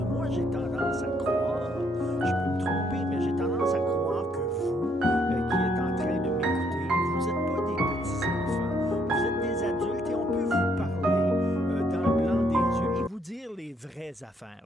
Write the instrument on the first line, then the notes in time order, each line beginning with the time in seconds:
grand piano
Already playing: A#1 F2 G#3
0.10 C#4
0.32 F4
0.56 C5
0.78 G#4 F5 F6
1.05 C#5
1.26 G#4 D#5 D#6
1.53 C5
1.75 F4
2.00 C#4
2.21 F#2 F#5 F#6
2.45 C#3
2.66 G#3 G#5 G#6
2.91 C#4
3.14 F4
3.40 A#4
3.59 G#4 C#5 C#6
3.85 A#4
4.10 G#4
4.35 A#4
4.58 F4
4.82 C#4
5.01 D#2 F#5 F#6
5.29 A#2
5.50 F#3 G#5 G#6
5.76 C4
6.00 D#4
6.23 A#4
6.43 F2 A#5 A#6
6.70 C3
6.90 F3 C6 C7
7.13 C4
7.36 D#4
7.57 G#4
7.78 C#2 C#6 C#7
8.04 G#2
8.22 F3 A#5 A#6
8.47 A#3
8.70 D#4
8.91 G#4
9.10 F4 G#5 G#6
9.37 A#4
9.59 F4
9.81 G#4
10.05 D#4
10.28 A#3
10.51 F#2 F5 F6
10.80 C#3
11.03 F#3 D#5 D#6
11.30 A#3
11.56 C#4
11.79 F#4
12.03 D#2 C#5 C#6
12.31 A#2
12.55 F3 C5 C6
12.84 A#3